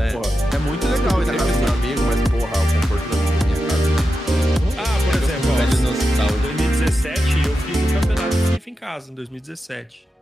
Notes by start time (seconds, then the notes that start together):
Already playing: D2 F3 A#3 G4 D5
0.09 shaker
0.24 G1, open hi-hat, shaker
0.38 shaker
0.52 kick, snare, clap, closed hi-hat, shaker
0.67 shaker
0.82 G1 A#3 D4 F4 G4 A#4, open hi-hat, shaker
0.96 shaker
1.10 A#3 D4 F4 G4 A#4, kick, closed hi-hat, shaker
1.25 shaker
1.39 G1, clap, open hi-hat, shaker
1.53 shaker
1.68 kick, snare, clap, closed hi-hat, shaker
1.82 shaker
1.97 G1 A#3 D4 F4 G4 A#4, open hi-hat, shaker
2.12 shaker
2.26 D#3 A#3, kick, closed hi-hat, shaker
2.40 shaker
2.54 D#2, open hi-hat, shaker
2.69 shaker
2.83 kick, snare, clap, closed hi-hat, shaker
2.98 shaker
3.12 D#2 A#3 D4 D#4 G4 A#4, open hi-hat, shaker
3.27 shaker
3.41 A#3 D4 D#4 G4 A#4, kick, closed hi-hat, shaker
3.55 shaker
3.70 D#2, clap, open hi-hat, shaker
3.84 shaker
3.99 kick, snare, clap, closed hi-hat, shaker
4.13 shaker
4.27 D#2 A#3 D4 D#4 G4 C5, open hi-hat, shaker
4.42 shaker
4.56 C4 G4, kick, closed hi-hat, shaker
4.71 shaker
4.85 C2, open hi-hat, shaker
5.00 shaker
5.14 kick, snare, clap, closed hi-hat, shaker
5.29 shaker
5.43 C2 A#3 C4 D#4 G4 A#4, open hi-hat, shaker
5.58 shaker
5.72 A#3 C4 D#4 G4 A4, kick, closed hi-hat, shaker
5.86 shaker
6.00 C2, clap, open hi-hat, shaker
6.15 shaker
6.29 kick, snare, clap, closed hi-hat, shaker
6.44 shaker
6.58 C2 A#3 C4 D#4 G4 A#4, open hi-hat, shaker
6.73 shaker
6.87 D3 A3 F#4, kick, closed hi-hat, shaker
7.02 shaker
7.16 D2, open hi-hat, shaker
7.31 shaker
7.45 kick, snare, clap, closed hi-hat, shaker
7.60 shaker
7.74 D2 A3 C4 D4 F#4 A4, open hi-hat, shaker
7.88 shaker
8.02 C3 F3 A3 C4 F4 A4 C5, kick, closed hi-hat, shaker
8.17 clap, shaker
8.31 F2, clap, open hi-hat, shaker
8.46 shaker